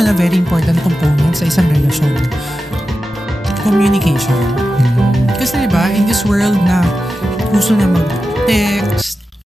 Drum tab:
HH |x-x-xxxxxxxxxxxx|xxx-x-x-x-x-x-x-|x-x-xxxxxxxxxxxx|xxx-x-x-x-x-x-x-|
SD |r-r-rr-r-r-r-r-r|r-r-rr-r-r-r-r-r|r-r-rr-r-r-r-r-r|r-r-rr-r-r-r-r-r|
BD |o--oo--oo--oo--o|o--oo--oo--oo--o|o--oo--oo--oo--o|o--oo--oo--oo--o|